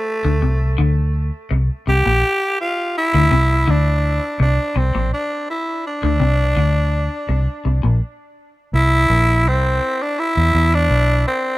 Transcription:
<<
  \new Staff \with { instrumentName = "Tenor saxophone" } { \time 4/4 \key c \mixolydian \tempo 4 = 83 a4 r4. g'4 f'8 | e'4 d'4 d'8 c'8 d'8 e'8 | d'2. r4 | e'4 c'8. d'16 e'8. d'8. c'8 | }
  \new Staff \with { instrumentName = "Clean electric guitar" } { \clef bass \time 4/4 \key c \mixolydian r16 d16 c8 d8 r8 c16 r16 c16 bes,16 r4 | r16 d16 c8 d8 r8 c16 r16 c16 bes,16 r4 | r16 d16 c8 d8 r8 c16 r16 c16 bes,16 r4 | r1 | }
  \new Staff \with { instrumentName = "Fingered electric bass" } { \clef bass \time 4/4 \key c \mixolydian r16 d,16 c,8 d,8. r16 c,16 r16 c,16 bes,,16 r4 | r16 d,16 c,8 d,8. r16 c,16 r16 c,16 bes,,16 r4 | r16 d,16 c,8 d,8. r16 c,16 r16 c,16 bes,,16 r4 | c,8 bes,,8 c,8 r8. e,16 e,8 b,,8 r8 | }
>>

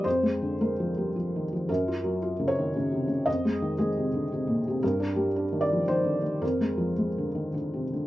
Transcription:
<<
  \new Staff \with { instrumentName = "Felt piano" } { \time 3/4 \key bes \mixolydian \tempo 4 = 112 c''4 bes'4. r8 | bes'4. des''4. | ees''4 aes'2 | bes'4. d''8 c''4 |
bes'2 r4 | }
  \new Staff \with { instrumentName = "Felt piano" } { \clef bass \time 3/4 \key bes \mixolydian \tuplet 3/2 { f,8 aes8 d8 aes8 f8 g8 f8 ees8 f8 } | \tuplet 3/2 { ges,8 f'8 ges8 f'8 des8 ees8 des8 c8 des8 } | \tuplet 3/2 { f,8 aes8 ees8 aes8 c8 d8 c8 bes,8 c8 } | \tuplet 3/2 { g,8 d'8 g8 d'8 ees8 f8 ees8 d8 ees8 } |
\tuplet 3/2 { f,8 aes8 f8 aes8 d8 ees8 d8 c8 d8 } | }
>>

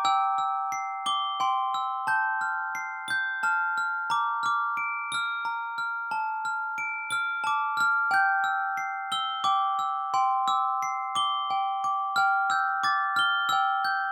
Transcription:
\new Staff \with { instrumentName = "Glockenspiel" } { \time 6/8 \key c \mixolydian \tempo 4. = 59 << { g''8 e'''8 c''''8 g''''8 g''8 e'''8 | a''8 f'''8 c''''8 a''''8 a''8 f'''8 | bes''8 f'''8 d''''8 bes''''8 bes''8 f'''8 | a''8 f'''8 d''''8 a''''8 a''8 f'''8 |
g''8 e'''8 c''''8 g''''8 g''8 e'''8 | g''8 d'''8 c''''8 g''''8 g''8 d'''8 | g''8 g'''8 a'''8 g''''8 g''8 g'''8 | } \\ { e'''4. d'''8 c'''4 | g'''8 r4 g'''8 f'''4 | d'''8 d'''4 f'''4 r8 | r4. f'''8 d'''8 f'''8 |
g'''4. e'''8 d'''4 | c'''8 e'''4 d'''4. | f'''8 e'''8 d'''8 f'''8 e'''4 | } >> }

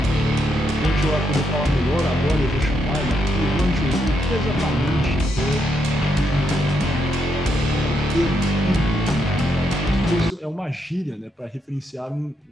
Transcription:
<<
  \new Staff \with { instrumentName = "Distorted electric guitar" } { \clef bass \time 4/4 \key d \minor \tempo 4 = 93 <d, a, d>4~ <d, a, d>16 <g, d g>4~ <g, d g>16 <f, c f>4 <d, a, d>8~ | <d, a, d>8. <g, d g>8. <f, c>16 <d, a,>16 <c g>16 <f, c f>8. <d, a, d>8. <f, c>16 | r16 <d, a, d>4 <g, d g>4~ <g, d g>16 <f, c f>4 <d, a, d>8~ | <d, a, d>8. <g, d g>8. <a, e a>8 <d, a,>16 <g, d>16 <f, c f>8 <g, d>16 <c g>16 <a, e a>8 | }
  \new Staff \with { instrumentName = "Distorted electric guitar" } { \clef bass \time 4/4 \key d \minor <d, a, d>4~ <d, a, d>16 <g, d g>4~ <g, d g>16 <f, c f>4 <d, a, d>8~ | <d, a, d>8. <g, d g>8. <f, c>16 <d, a,>16 <c g>16 <f, c f>8. <d, a, d>8. <f, c>16 | r16 <d, a, d>4 <g, d g>4~ <g, d g>16 <f, c f>4 <d, a, d>8~ | <d, a, d>8. <g, d g>8. <a, e a>8 <d, a,>16 <g, d>16 <f, c f>8 <g, d>16 <c g>16 <a, e a>8 | }
  \new Staff \with { instrumentName = "Fingered electric bass" } { \clef bass \time 4/4 \key d \minor d,,4~ d,,16 g,,4~ g,,16 f,,4 d,,8~ | d,,8. g,,8. f,,16 d,,16 c,16 f,,8. d,,8. f,,16 | r16 d,,4 g,,4~ g,,16 f,,4 d,,8~ | d,,8. g,,8. a,,8 d,,16 g,,16 f,,8 g,,16 c,16 a,,8 | }
  \new DrumStaff \with { instrumentName = "Drums" } \drummode { \time 4/4 <cymc bd>8 cymr8 cymr16 bd16 cymr8 <cymr sn>8 <bd cymr>8 cymr8 <bd cymr>8 | <bd cymr>8 cymr16 bd16 cymr8 <bd cymr>8 <cymr sn>16 bd16 cymr8 sn16 tommh16 toml16 tomfh16 | <cymc bd>8 cymr8 cymr8 <bd cymr>8 <cymr sn>16 sn16 cymr8 cymr8 <cymc bd>8 | r8 cymr8 cymr8 <bd cymr>8 <cymr sn>8 cymr8 cymr16 bd16 sn16 tomfh16 | }
>>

